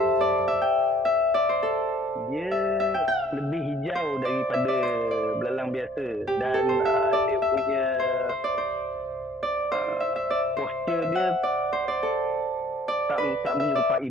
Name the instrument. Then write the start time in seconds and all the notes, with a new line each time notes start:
harp
Already playing: G4 A4 C5 E5
0.21 D5
0.48 E5
0.62 G5
1.05 E5
1.34 D5
1.49 C5
1.63 A4
2.51 E5
2.80 E5
2.94 G5
3.08 E5
3.95 C5
4.25 D5
4.54 E5
4.68 D5
4.83 C5
5.11 D5
6.27 G4
6.54 A4
6.69 C5
6.85 E5
7.13 D5
7.42 E5
7.57 E5
8.00 C5
8.29 C5
8.44 D5
8.58 C5
9.43 D5
9.72 C5
10.00 E5
10.16 E5
10.30 D5
10.57 C5
10.88 E5
11.02 E5
11.15 F#5
11.43 D5
11.73 C5
11.88 D5
12.03 A4
12.88 D5
13.18 B4
13.46 E5
13.60 E5
13.75 D5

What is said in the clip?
ni kalau abang tahu. Dia lebih hijau daripada belalang biasa dan uh, dia punya uh, posture dia tak tak menyerupai